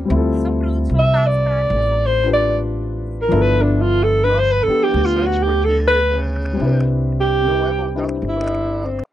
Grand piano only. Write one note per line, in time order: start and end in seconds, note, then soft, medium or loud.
0.00 0.05 G3 medium
0.00 0.08 C4 medium
0.00 0.10 C#4 soft
0.00 0.11 F4 soft
0.00 0.12 A#4 medium
0.05 3.29 G3 soft
0.05 3.30 C4 soft
0.11 3.31 E4 soft
0.11 2.23 F4 soft
0.16 3.31 A4 medium
2.24 3.29 D4 soft
2.24 3.31 F4 soft
2.24 3.32 G4 soft
2.24 3.32 B4 medium
3.28 6.58 F3 medium
3.28 4.65 B3 medium
3.28 4.66 D4 medium
3.28 6.60 E4 medium
3.33 6.60 A4 medium
4.66 6.59 B3 soft
4.66 6.57 D4 soft
4.66 6.60 G4 medium
6.53 9.04 G3 soft
6.53 9.04 C4 soft
6.59 7.94 D4 soft
6.59 7.94 E4 soft
6.65 9.04 B4 soft
7.95 9.04 D4 soft
7.95 9.04 E4 soft
7.95 9.04 G4 soft
7.95 9.04 C5 soft